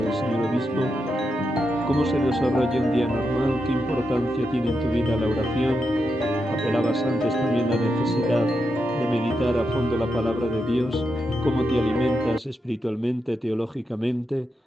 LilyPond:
<<
  \new Staff \with { instrumentName = "Vibraphone" } { \time 3/4 \key ees \major \tempo 4 = 118 aes'16 g''16 g''16 aes'16 c''16 ees''16 aes'16 c''16 g''16 aes'16 ees''16 g''16 | bes'16 bes''16 bes''16 bes'16 d''16 f''16 bes'16 d''16 bes''16 bes'16 f''16 bes''16 | c'16 c''16 c''16 c'16 ees'16 g'16 c'16 ees'16 c''16 c'16 g'16 c''16 | ees'16 c''16 c''16 ees'16 g'16 bes'16 ees'16 g'16 c''16 ees'16 bes'16 c''16 |
aes'16 g''16 g''16 aes'16 c''16 ees''16 aes'16 c''16 g''16 aes'16 ees''16 g''16 | bes'16 bes''16 bes''16 bes'16 d''16 f''16 bes'16 d''16 bes''16 bes'16 f''16 bes''16 | ees'16 ees''16 ees''16 ees'16 g'16 bes'16 ees'16 g'16 ees''16 ees'16 bes'16 ees''16 | ees'16 c''16 c''16 ees'16 g'16 bes'16 ees'16 g'16 c''16 ees'16 bes'16 c''16 | }
  \new Staff \with { instrumentName = "Cello" } { \time 3/4 \key ees \major f'8 ees'8 g'8 f'8 ees'4 | d'8 c'8 d'8 c'8 d'4 | g'4 g'8 f'8 g'8 f'8 | ees'4 g'8 f'8 ees'8 g'8 |
f'8 ees'8 d'4 c'4~ | c'4 d'8 ees'8 f'4 | g'2~ g'8 r8 | r4 g'4 ees'4 | }
  \new Staff \with { instrumentName = "Felt piano" } { \time 3/4 \key ees \major << { d''2 ees''4 | f''4. g''8 f''8 ees''8 | d''2 r4 | bes'2 c''4 |
d''2 ees''4 | bes'4 c''4 d''4 | ees''2~ ees''8 r8 | bes'2 c''4 | } \\ { \tuplet 3/2 { aes,8 c'8 ees8 c'8 g8 c'8 c''8 c'8 g8 } | \tuplet 3/2 { bes,,8 d'8 f,8 d'8 c'8 d'8 c''8 d'8 c'8 } | \tuplet 3/2 { c,8 ees'8 g,8 ees'8 c'8 ees'8 g'8 ees'8 c'8 } | \tuplet 3/2 { ees,8 ees'8 bes,8 ees'8 c'8 ees'8 g'8 ees'8 c'8 } |
\tuplet 3/2 { aes,8 ees'8 ees8 ees'8 c'8 ees'8 g'8 ees'8 c'8 } | \tuplet 3/2 { bes,8 d'8 f8 d'8 c'8 d'8 f'8 d'8 c'8 } | \tuplet 3/2 { ees,8 f'8 bes,8 f'8 bes8 f'8 g'8 f'8 bes8 } | \tuplet 3/2 { ees,8 ees'8 bes,8 ees'8 c'8 ees'8 g'8 ees'8 c'8 } | } >> }
  \new Staff \with { instrumentName = "Viola" } { \time 3/4 \key ees \major c'8 ees'8 d'4 c'8 ees'8 | d'4 c'8 bes8 bes4 | c'2~ c'8 r8 | ees'4 d'8 c'8 ees'4 |
d'8 c'4. c'4 | d'4 d'4 d'4 | f'2~ f'8 r8 | c'2. | }
>>